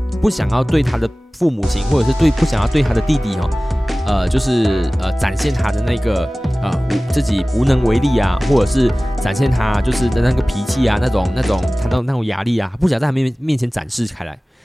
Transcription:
Already playing: F#3 B3
0.03 C2
0.12 F#3, closed hi-hat
0.31 B3, closed hi-hat
0.40 B2, kick
0.50 closed hi-hat
0.69 B2, kick, cross-stick, closed hi-hat
0.88 kick, snare
1.63 E1 G1 F#2 B2 E4 G4 B4 F#5, kick, closed hi-hat, crash, downlifter
1.82 G5, closed hi-hat
1.91 B1, kick, closed hi-hat
2.01 E5 A5, closed hi-hat
2.10 F#1
2.20 E1, kick, closed hi-hat
2.38 G5, snare, closed hi-hat
2.43 closed hi-hat
2.48 closed hi-hat
2.53 closed hi-hat
2.57 E1 D#5 F#5, kick, closed hi-hat
2.62 closed hi-hat
2.67 closed hi-hat
2.71 closed hi-hat
2.76 closed hi-hat
2.86 E1, kick, cross-stick
2.95 G5, closed hi-hat
3.14 B4 F#5, closed hi-hat
3.32 G5, closed hi-hat
3.42 E1, kick
3.52 E5 A5, closed hi-hat
3.71 E1, kick, closed hi-hat
3.89 G5, snare, closed hi-hat
3.99 E2, closed hi-hat
4.08 E1 D#5 F#5, kick, closed hi-hat
4.27 E1, kick, closed hi-hat
4.37 cross-stick
4.46 G5, open hi-hat
4.65 F#1 B1 E2 B2 E4 B4 E5, kick, closed hi-hat
4.84 F#5, closed hi-hat
4.93 B1, kick, closed hi-hat
5.03 E5 G5, closed hi-hat
5.21 B1, kick, closed hi-hat
5.40 F#5, snare, closed hi-hat
5.45 closed hi-hat
5.50 closed hi-hat
5.55 closed hi-hat
5.59 B1 D#5 E5, kick, closed hi-hat
5.64 closed hi-hat
5.69 closed hi-hat
5.73 closed hi-hat
5.78 closed hi-hat
5.87 B1, kick, cross-stick
5.97 F#5, closed hi-hat
6.06 C2
6.15 B4 E5, closed hi-hat
6.34 F#5, closed hi-hat
6.44 B2, kick
6.54 E5 G5, closed hi-hat
6.72 B2, kick, cross-stick, closed hi-hat
6.91 F#5, snare, closed hi-hat
7.09 B1 D#5 E5, kick, closed hi-hat
7.29 B1, kick, closed hi-hat
7.38 cross-stick
7.48 F#5, open hi-hat
7.67 E1 G1 F#2 B2 G4 B4 F#5, kick, closed hi-hat
7.86 B3 G5, closed hi-hat
7.95 B1, kick, closed hi-hat
8.05 E5 A5, closed hi-hat
8.14 F#1
8.23 E1, kick, closed hi-hat
8.42 G3 G5, snare, closed hi-hat
8.47 closed hi-hat
8.52 closed hi-hat
8.56 closed hi-hat
8.61 E1 D#5 F#5, kick, closed hi-hat
8.66 closed hi-hat
8.71 closed hi-hat
8.75 closed hi-hat
8.79 B3, closed hi-hat
8.89 E1, kick, cross-stick
8.99 G5, closed hi-hat
9.18 G3 B4 F#5, closed hi-hat
9.36 B3 G5, closed hi-hat
9.46 E1, kick
9.55 E5 A5, closed hi-hat
9.74 E1, kick, closed hi-hat
9.93 G3 G5, snare, closed hi-hat
10.03 E2, closed hi-hat
10.12 E1 D#5 F#5, kick, closed hi-hat
10.31 E1 B3, kick, closed hi-hat
10.40 cross-stick
10.50 G5, open hi-hat
10.69 F#1 B1 E2 B2 F#3 B4 E5, kick, closed hi-hat
10.87 B3 F#5, closed hi-hat
10.97 B1, kick, closed hi-hat
11.06 E5 G5, closed hi-hat
11.25 B1, kick, closed hi-hat
11.44 F#3 F#5, snare, closed hi-hat
11.49 closed hi-hat
11.54 closed hi-hat
11.58 closed hi-hat
11.63 B1 D#5 E5, kick, closed hi-hat
11.68 closed hi-hat
11.72 closed hi-hat
11.77 closed hi-hat
11.82 B3, closed hi-hat
11.91 B1, kick, cross-stick

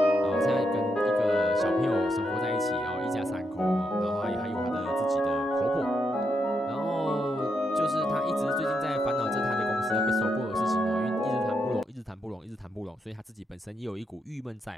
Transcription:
Already playing: G2 D#4 A#5
0.32 A#3 C#5 A#5
0.95 G#2 D#4 G#4 B5
1.28 B4
1.60 F#2 E4 C#5 A#5
1.92 A#4
2.24 B2 D#4 B4 B5
2.93 C#4
3.26 D#4
3.58 F#2 F#3 D#5 F#5
3.91 G#2 G#3 G#5
4.22 A#2 A#3 F#5 A#5
4.55 B2 B3 B5
4.70 D#3 D#4 D#6
4.85 C#3 C#4 A#5 C#6
5.17 G#5
5.51 F#5
5.81 B2 B3 D#5 B5
6.13 C#3 G#3 E4 E5 G#5
6.29 C#4 G#4
6.44 G#3 E4 A#5
6.60 C#4 G#4
6.75 C#3 G#3 E4 E5 B5
6.91 C#4 G#4
7.07 G#3 E4 C#6
7.22 C#4 G#4
7.38 G#2 D#4 F#4 D#5 D#6
7.54 C4 G#4
7.70 D#4 F#4
7.85 C4 G#4
8.00 C#3 G#3 E4 C#6
8.16 C#4 G#4
8.31 G#3 E4 D#6
8.47 C#4 G#4 F#6
8.62 C#3 C#4 G#4 C#5 E6
8.94 F#4 E5
9.26 B2 G#3 E4 G#5
9.58 G#4
9.90 A2 A3 F#4 F#5 F#6
10.21 D#5
10.53 F#2 A3 A4 C#5 C#6
10.85 A4
11.17 G#2 B3 E4 G#5
11.50 A5

